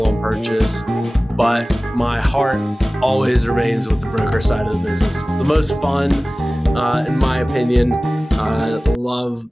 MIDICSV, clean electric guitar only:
0, 0, Header, 1, 3, 480
1, 0, Start_track
1, 0, Tempo, 550459
1, 42, Time_signature, 4, 2, 24, 8
1, 7806, End_track
2, 0, Start_track
2, 0, Title_t, "Clean electric guitar"
2, 0, Program_c, 0, 27
2, 35, Note_on_c, 0, 58, 73
2, 41, Note_on_c, 0, 63, 70
2, 47, Note_on_c, 0, 68, 78
2, 260, Note_off_c, 0, 58, 0
2, 263, Note_off_c, 0, 63, 0
2, 266, Note_off_c, 0, 68, 0
2, 401, Note_on_c, 0, 68, 64
2, 407, Note_on_c, 0, 63, 63
2, 414, Note_on_c, 0, 58, 55
2, 500, Note_off_c, 0, 58, 0
2, 507, Note_off_c, 0, 63, 0
2, 510, Note_off_c, 0, 68, 0
2, 641, Note_on_c, 0, 68, 64
2, 647, Note_on_c, 0, 63, 55
2, 654, Note_on_c, 0, 58, 52
2, 747, Note_off_c, 0, 58, 0
2, 752, Note_off_c, 0, 63, 0
2, 757, Note_on_c, 0, 58, 88
2, 759, Note_off_c, 0, 68, 0
2, 763, Note_on_c, 0, 63, 92
2, 769, Note_on_c, 0, 68, 89
2, 872, Note_off_c, 0, 68, 0
2, 883, Note_off_c, 0, 63, 0
2, 944, Note_off_c, 0, 58, 0
2, 1232, Note_on_c, 0, 58, 84
2, 1240, Note_on_c, 0, 63, 85
2, 1245, Note_on_c, 0, 68, 91
2, 1353, Note_off_c, 0, 68, 0
2, 1360, Note_off_c, 0, 63, 0
2, 1364, Note_off_c, 0, 58, 0
2, 1364, Note_on_c, 0, 68, 74
2, 1370, Note_on_c, 0, 63, 58
2, 1375, Note_on_c, 0, 58, 56
2, 1462, Note_off_c, 0, 58, 0
2, 1467, Note_off_c, 0, 63, 0
2, 1472, Note_off_c, 0, 68, 0
2, 1599, Note_on_c, 0, 68, 87
2, 1608, Note_on_c, 0, 63, 73
2, 1613, Note_on_c, 0, 58, 62
2, 1709, Note_off_c, 0, 63, 0
2, 1711, Note_off_c, 0, 58, 0
2, 1718, Note_off_c, 0, 68, 0
2, 2076, Note_on_c, 0, 67, 80
2, 2085, Note_on_c, 0, 63, 71
2, 2088, Note_on_c, 0, 60, 65
2, 2184, Note_off_c, 0, 60, 0
2, 2190, Note_off_c, 0, 63, 0
2, 2194, Note_on_c, 0, 60, 60
2, 2195, Note_off_c, 0, 67, 0
2, 2200, Note_on_c, 0, 63, 63
2, 2205, Note_on_c, 0, 67, 66
2, 2310, Note_off_c, 0, 67, 0
2, 2317, Note_off_c, 0, 63, 0
2, 2346, Note_off_c, 0, 60, 0
2, 2566, Note_on_c, 0, 67, 80
2, 2570, Note_on_c, 0, 63, 59
2, 2577, Note_on_c, 0, 60, 64
2, 2667, Note_off_c, 0, 60, 0
2, 2675, Note_off_c, 0, 63, 0
2, 2677, Note_on_c, 0, 60, 61
2, 2681, Note_off_c, 0, 67, 0
2, 2686, Note_on_c, 0, 63, 64
2, 2691, Note_on_c, 0, 67, 67
2, 2795, Note_off_c, 0, 67, 0
2, 2805, Note_off_c, 0, 63, 0
2, 2828, Note_off_c, 0, 60, 0
2, 3046, Note_on_c, 0, 67, 65
2, 3053, Note_on_c, 0, 65, 61
2, 3059, Note_on_c, 0, 58, 56
2, 3148, Note_off_c, 0, 58, 0
2, 3152, Note_off_c, 0, 65, 0
2, 3155, Note_off_c, 0, 67, 0
2, 3530, Note_on_c, 0, 67, 53
2, 3536, Note_on_c, 0, 65, 46
2, 3541, Note_on_c, 0, 58, 48
2, 3626, Note_off_c, 0, 58, 0
2, 3634, Note_off_c, 0, 65, 0
2, 3636, Note_on_c, 0, 58, 91
2, 3639, Note_off_c, 0, 67, 0
2, 3644, Note_on_c, 0, 65, 81
2, 3650, Note_on_c, 0, 67, 103
2, 3759, Note_off_c, 0, 67, 0
2, 3767, Note_off_c, 0, 65, 0
2, 3824, Note_off_c, 0, 58, 0
2, 3874, Note_on_c, 0, 60, 69
2, 3880, Note_on_c, 0, 63, 66
2, 3886, Note_on_c, 0, 68, 70
2, 4101, Note_off_c, 0, 60, 0
2, 4104, Note_off_c, 0, 63, 0
2, 4107, Note_off_c, 0, 68, 0
2, 4248, Note_on_c, 0, 68, 62
2, 4255, Note_on_c, 0, 63, 52
2, 4259, Note_on_c, 0, 60, 46
2, 4350, Note_off_c, 0, 60, 0
2, 4356, Note_off_c, 0, 63, 0
2, 4359, Note_off_c, 0, 68, 0
2, 4489, Note_on_c, 0, 68, 86
2, 4496, Note_on_c, 0, 63, 78
2, 4502, Note_on_c, 0, 60, 69
2, 4585, Note_off_c, 0, 60, 0
2, 4595, Note_off_c, 0, 63, 0
2, 4596, Note_on_c, 0, 60, 57
2, 4598, Note_off_c, 0, 68, 0
2, 4606, Note_on_c, 0, 63, 67
2, 4609, Note_on_c, 0, 68, 64
2, 4721, Note_off_c, 0, 68, 0
2, 4729, Note_off_c, 0, 63, 0
2, 4747, Note_off_c, 0, 60, 0
2, 4968, Note_on_c, 0, 68, 78
2, 4977, Note_on_c, 0, 63, 65
2, 4982, Note_on_c, 0, 60, 64
2, 5075, Note_off_c, 0, 60, 0
2, 5078, Note_off_c, 0, 63, 0
2, 5083, Note_off_c, 0, 68, 0
2, 5450, Note_on_c, 0, 68, 73
2, 5458, Note_on_c, 0, 63, 63
2, 5464, Note_on_c, 0, 60, 52
2, 5565, Note_off_c, 0, 60, 0
2, 5568, Note_on_c, 0, 58, 68
2, 5573, Note_off_c, 0, 63, 0
2, 5576, Note_on_c, 0, 62, 66
2, 5577, Note_off_c, 0, 68, 0
2, 5581, Note_on_c, 0, 67, 78
2, 5682, Note_off_c, 0, 67, 0
2, 5694, Note_off_c, 0, 62, 0
2, 5714, Note_off_c, 0, 58, 0
2, 5802, Note_on_c, 0, 58, 75
2, 5809, Note_on_c, 0, 62, 89
2, 5814, Note_on_c, 0, 67, 86
2, 6025, Note_off_c, 0, 58, 0
2, 6028, Note_off_c, 0, 62, 0
2, 6031, Note_off_c, 0, 67, 0
2, 6171, Note_on_c, 0, 67, 65
2, 6178, Note_on_c, 0, 62, 61
2, 6183, Note_on_c, 0, 58, 49
2, 6274, Note_off_c, 0, 58, 0
2, 6278, Note_off_c, 0, 62, 0
2, 6282, Note_off_c, 0, 67, 0
2, 6408, Note_on_c, 0, 67, 75
2, 6416, Note_on_c, 0, 62, 75
2, 6420, Note_on_c, 0, 58, 71
2, 6516, Note_off_c, 0, 58, 0
2, 6524, Note_off_c, 0, 62, 0
2, 6526, Note_off_c, 0, 67, 0
2, 6526, Note_on_c, 0, 58, 64
2, 6535, Note_on_c, 0, 62, 63
2, 6537, Note_on_c, 0, 67, 69
2, 6645, Note_off_c, 0, 67, 0
2, 6651, Note_off_c, 0, 62, 0
2, 6673, Note_off_c, 0, 58, 0
2, 6897, Note_on_c, 0, 67, 62
2, 6904, Note_on_c, 0, 62, 54
2, 6907, Note_on_c, 0, 58, 47
2, 7000, Note_off_c, 0, 58, 0
2, 7006, Note_off_c, 0, 62, 0
2, 7010, Note_on_c, 0, 58, 72
2, 7011, Note_off_c, 0, 67, 0
2, 7017, Note_on_c, 0, 62, 80
2, 7021, Note_on_c, 0, 67, 95
2, 7125, Note_off_c, 0, 67, 0
2, 7135, Note_off_c, 0, 62, 0
2, 7191, Note_off_c, 0, 58, 0
2, 7372, Note_on_c, 0, 67, 83
2, 7380, Note_on_c, 0, 62, 76
2, 7387, Note_on_c, 0, 58, 67
2, 7478, Note_off_c, 0, 58, 0
2, 7482, Note_off_c, 0, 62, 0
2, 7488, Note_on_c, 0, 58, 57
2, 7491, Note_off_c, 0, 67, 0
2, 7493, Note_on_c, 0, 62, 65
2, 7501, Note_on_c, 0, 67, 64
2, 7607, Note_off_c, 0, 67, 0
2, 7616, Note_off_c, 0, 62, 0
2, 7633, Note_off_c, 0, 58, 0
2, 7730, Note_on_c, 0, 58, 91
2, 7737, Note_on_c, 0, 63, 80
2, 7743, Note_on_c, 0, 68, 81
2, 7806, Note_off_c, 0, 58, 0
2, 7806, Note_off_c, 0, 63, 0
2, 7806, Note_off_c, 0, 68, 0
2, 7806, End_track
3, 0, Start_track
3, 0, Title_t, "Muted clean electric guitar strokes"
3, 275, Note_on_c, 9, 29, 43
3, 362, Note_off_c, 9, 29, 0
3, 510, Note_on_c, 9, 29, 40
3, 598, Note_off_c, 9, 29, 0
3, 883, Note_on_c, 9, 29, 51
3, 970, Note_off_c, 9, 29, 0
3, 999, Note_on_c, 9, 29, 45
3, 1086, Note_off_c, 9, 29, 0
3, 1130, Note_on_c, 9, 29, 43
3, 1217, Note_off_c, 9, 29, 0
3, 1472, Note_on_c, 9, 29, 43
3, 1559, Note_off_c, 9, 29, 0
3, 1715, Note_on_c, 9, 29, 34
3, 1802, Note_off_c, 9, 29, 0
3, 1842, Note_on_c, 9, 29, 43
3, 1929, Note_off_c, 9, 29, 0
3, 1956, Note_on_c, 9, 29, 39
3, 2043, Note_off_c, 9, 29, 0
3, 2321, Note_on_c, 9, 29, 47
3, 2408, Note_off_c, 9, 29, 0
3, 2435, Note_on_c, 9, 29, 30
3, 2522, Note_off_c, 9, 29, 0
3, 2806, Note_on_c, 9, 29, 50
3, 2893, Note_off_c, 9, 29, 0
3, 2920, Note_on_c, 9, 29, 37
3, 3007, Note_off_c, 9, 29, 0
3, 3158, Note_on_c, 9, 29, 40
3, 3245, Note_off_c, 9, 29, 0
3, 3287, Note_on_c, 9, 29, 43
3, 3374, Note_off_c, 9, 29, 0
3, 3400, Note_on_c, 9, 29, 42
3, 3488, Note_off_c, 9, 29, 0
3, 3769, Note_on_c, 9, 29, 34
3, 3856, Note_off_c, 9, 29, 0
3, 4125, Note_on_c, 9, 29, 38
3, 4212, Note_off_c, 9, 29, 0
3, 4360, Note_on_c, 9, 29, 39
3, 4447, Note_off_c, 9, 29, 0
3, 4732, Note_on_c, 9, 29, 49
3, 4819, Note_off_c, 9, 29, 0
3, 4843, Note_on_c, 9, 29, 38
3, 4930, Note_off_c, 9, 29, 0
3, 5086, Note_on_c, 9, 29, 41
3, 5173, Note_off_c, 9, 29, 0
3, 5215, Note_on_c, 9, 29, 35
3, 5302, Note_off_c, 9, 29, 0
3, 5326, Note_on_c, 9, 29, 44
3, 5414, Note_off_c, 9, 29, 0
3, 5692, Note_on_c, 9, 29, 39
3, 5780, Note_off_c, 9, 29, 0
3, 6284, Note_on_c, 9, 29, 44
3, 6371, Note_off_c, 9, 29, 0
3, 6655, Note_on_c, 9, 29, 42
3, 6742, Note_off_c, 9, 29, 0
3, 6766, Note_on_c, 9, 29, 47
3, 6853, Note_off_c, 9, 29, 0
3, 7136, Note_on_c, 9, 29, 36
3, 7223, Note_off_c, 9, 29, 0
3, 7251, Note_on_c, 9, 29, 34
3, 7338, Note_off_c, 9, 29, 0
3, 7617, Note_on_c, 9, 29, 36
3, 7705, Note_off_c, 9, 29, 0
3, 7806, End_track
0, 0, End_of_file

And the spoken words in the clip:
loan purchase, but my heart always remains with the broker side of the business. It's the most fun, uh, in my opinion. Uh, love